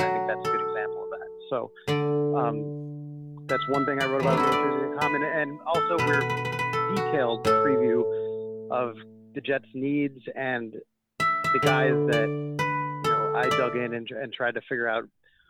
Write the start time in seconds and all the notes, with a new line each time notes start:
Already playing: B2 A4 B4 D5
0.00 F#3 F#4
0.45 A4
1.88 D3 D5
3.49 E5
3.74 E5
4.00 D5
4.20 E3 F#3
4.27 A3 B3
4.33 D4
4.37 E4 F#4
4.43 A4 B4
4.52 D5
5.01 B4
5.74 A4
5.98 B2 B4
6.07 B4
6.13 B4
6.21 B4
6.30 B4
6.37 B4
6.45 B4
6.52 B4
6.59 B4
6.73 A4
6.96 F#4
7.45 A2 A4
11.20 E5
11.44 E5
11.62 D3 D5
11.94 B4
12.12 D5
12.59 B4
13.04 A4
13.43 E5
13.51 D5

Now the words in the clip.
I think that's a good example of that. So um, that's one thing I wrote about in North Jersey.com and, and also we're detailed preview of the Jets' needs and the guys that you know I dug in and, and tried to figure out